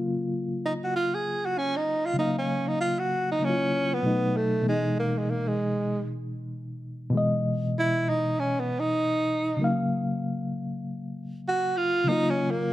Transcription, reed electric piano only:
0.00 2.12 C#3 medium
0.00 2.13 F#3 medium
0.00 2.14 A#3 medium
0.00 2.16 F4 medium
2.14 3.37 C#3 medium
2.14 3.38 F#3 medium
2.19 3.40 A#3 medium
2.19 3.41 F5 medium
3.39 4.03 C#3 soft
3.39 4.02 F#3 soft
3.39 4.04 A#3 soft
3.43 3.50 E4 soft
3.50 4.08 F4 soft
4.03 4.61 B2 medium
4.03 4.66 F#3 medium
4.03 4.66 A3 medium
4.03 4.67 D#4 medium
4.62 7.07 B2 medium
4.62 7.08 E3 medium
4.67 7.10 G#3 medium
4.67 7.11 D#4 medium
7.10 9.55 B2 medium
7.10 9.56 E3 medium
7.15 9.57 G#3 medium
7.15 9.59 D#5 medium
9.57 12.02 C#3 medium
9.57 12.03 F#3 medium
9.62 12.04 A#3 medium
9.62 12.06 F5 medium
12.04 12.72 C#3 medium
12.04 12.72 F#3 medium
12.09 12.72 A#3 medium
12.09 12.72 F4 medium

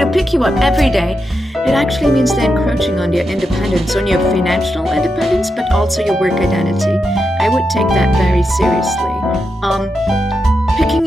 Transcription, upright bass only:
0.00 0.17 E2 medium
0.20 0.54 A#1 medium
0.57 1.26 A1 medium
1.30 1.64 D2 medium
1.67 2.01 C#2 medium
2.03 2.73 B1 medium
2.77 3.34 E2 medium
3.37 muted upright bass stroke soft
3.50 4.07 A1 medium
4.11 4.23 C#2 medium
4.23 4.93 D2 medium
4.96 5.31 A1 medium
5.33 5.67 D2 medium
5.70 6.39 D#2 medium
6.43 7.00 G2 medium
7.03 7.15 G2 medium
7.15 7.85 F2 medium
7.88 8.46 C2 medium
8.48 8.61 C#2 medium
8.61 9.31 D2 medium
9.34 10.04 A1 medium
10.07 10.42 G1 medium
10.44 10.79 D2 medium
10.81 11.00 D2 medium

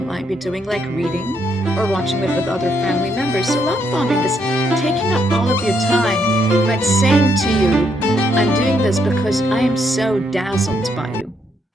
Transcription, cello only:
0.00 0.50 C3 medium
0.73 1.24 C3 medium
1.35 1.86 G2 loud
1.96 2.47 C3 loud
2.57 3.08 C3 medium
3.18 3.69 B2 medium
3.80 4.30 B2 loud
4.41 4.91 C3 loud
5.01 5.51 G2 loud
5.61 6.11 A2 loud
6.21 6.71 A2 loud
6.82 7.32 G2 loud
7.42 7.92 D2 loud
8.03 8.66 A2 loud
8.65 9.27 G2 loud
9.28 10.31 C3 medium
10.53 10.67 G2 loud
10.68 10.85 A2 medium
10.84 11.15 B2 loud
11.14 11.21 A2 medium

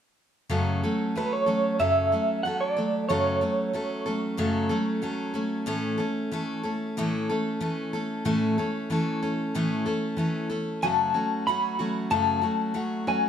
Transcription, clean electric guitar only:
1.18 1.32 B4 medium
1.33 1.77 C#5 medium
1.80 2.40 E5 medium
2.43 2.58 F#5 medium
2.61 3.08 D5 medium
3.09 4.98 C#5 medium
10.83 11.46 A5 medium
11.47 12.11 B5 medium
12.11 13.08 A5 medium
13.08 13.28 G#5 medium

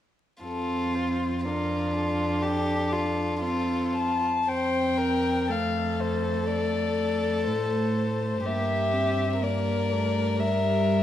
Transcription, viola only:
0.44 1.47 C4 soft
1.45 3.43 D4 soft
3.41 4.27 C4 soft
4.49 5.51 C4 soft
5.50 8.45 A3 soft
8.45 8.94 A#3 soft
8.93 9.44 C4 soft
9.42 9.93 A#3 soft
9.92 10.40 A3 soft
10.39 11.03 G3 soft

